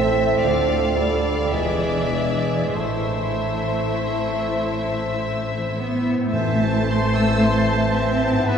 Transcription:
Already playing: A1 A2 A3 C4 E4 A4 E5
0.07 E4 C5
0.39 D2 A4 D5 F5
0.43 D3 F4
0.78 A3
0.96 G3 D5
1.14 F4 D5
1.51 E1 E2 E3 G#3 E4 G#4 B4 E5
1.91 D4
2.12 G#4
2.32 E4 B4
2.74 A1 A2 A3 E4 C5 E5
3.18 E3
3.60 C4
4.00 E4
4.40 A4
4.80 E4
5.18 C4
5.57 E3
5.76 B3
5.96 C4
6.15 A2
6.20 C4
6.24 E4
6.28 A4
6.33 A1 A2 E3 A3 C4 E4 C5 E5 A5
6.62 A5
6.88 C6
7.14 E6
7.42 C6
7.66 A5
7.93 C4 E5
8.20 A5
8.30 G#2
8.35 B3
8.39 E4
8.47 G#1 B3 E4 B4 E5

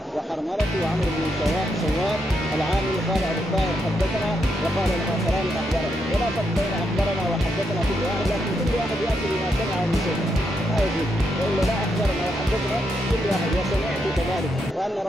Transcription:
0.60 A1 A2 E3 A3, kick, crash
0.82 A1 A2 E3, crash
1.02 G1 G2 D3 G3, kick, crash
1.25 crash
1.44 A1 A2 E3 A3, kick, snare, crash
1.67 A1 A2 E3, crash
1.78 snare
1.88 D2 D3 A3 D4, kick, crash
2.09 crash
2.30 D#2 D#3 A#3 D#4, kick, crash
2.52 crash
2.73 C2 C3 G3 C4, kick, crash
2.94 A1 A2 E3, crash
3.15 A1 A2 E3 A3, kick, snare, crash
3.36 A1 A2 E3, crash
3.58 G1 G2 D3 G3, kick, crash
3.79 A1 A2 E3, crash
4.00 A1 A2 E3 A3, kick, crash
4.22 A1 A2 E3, crash
4.43 G1 G2 D3 G3, kick, crash
4.65 crash
4.85 A1 A2 E3 A3, kick, snare, crash
5.07 A1 A2 E3, crash
5.18 snare
5.28 D2 D3 A3 D4, kick, crash
5.50 crash
5.70 D#2 D#3 A#3 D#4, kick, crash
5.93 crash
6.13 C2 C3 G3 C4, kick, crash
6.35 A1 A2 E3, crash
6.56 A1 A2 E3 A3, kick, snare, crash
6.77 A1 A2 E3, crash
6.98 G1 G2 D3 G3, kick, crash
7.19 A1 A2 E3, crash
7.41 A1 A2 E3 A3, kick, crash
7.61 A1 A2 E3, crash
7.83 G1 G2 D3 G3, kick, crash
8.05 crash
8.25 A1 A2 E3 A3, kick, snare, crash
8.45 A1 A2 E3, crash
8.57 snare
8.67 D2 D3 A3 D4, kick, crash
8.89 crash
9.10 D#2 D#3 A#3 D#4, kick, crash
9.30 crash
9.52 C2 C3 G3 C4, kick, crash
9.72 A1 A2 E3, crash
9.94 A1 A2 E3 A3, kick, snare, crash
10.14 A1 A2 E3, crash
10.26 snare
10.36 G1 G2 D3 G3, kick, crash
10.57 A1 A2 E3, crash
10.78 A1 A2 E3 A3, kick, crash
10.99 A1 A2 E3, crash
11.20 G1 G2 D3 G3, kick, crash
11.41 crash
11.62 A1 A2 E3 A3, kick, snare, crash
11.84 A1 A2 E3, crash
11.94 snare
12.05 D2 D3 A3 D4, kick, crash
12.26 crash
12.47 C2 C3 G3 C4, kick, crash
12.68 crash
12.90 crash
13.11 A1 A2 E3 A3, kick, crash
13.31 snare, crash
13.52 C2 C3 G3 C4, kick, crash
13.64 snare
13.74 D2 D3 A3 D4, kick, crash
13.96 crash
14.16 F1 F2 C3 F3, kick, open hi-hat
14.37 F1 F2 C3, open hi-hat
14.58 D2 F2 C3, open hi-hat

